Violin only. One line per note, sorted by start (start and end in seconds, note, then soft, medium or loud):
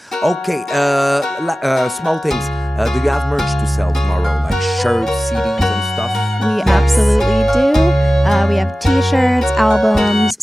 4.49 4.79 A#4 medium
4.77 5.04 B4 medium
5.03 5.59 C#5 medium
5.58 6.40 F#5 medium
6.65 6.96 A#4 medium
6.94 7.21 B4 medium
7.19 7.74 C#5 medium
7.75 8.55 C#5 medium
8.83 9.15 A#4 medium
9.13 9.43 B4 medium
9.42 9.99 C#5 medium
9.97 10.31 F#5 medium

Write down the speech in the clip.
Okay, uh, uh, small things. Uh, do you have merch to sell tomorrow, like shirts, CDs, and stuff? We absolutely do. Uh, we have T-shirts, albums,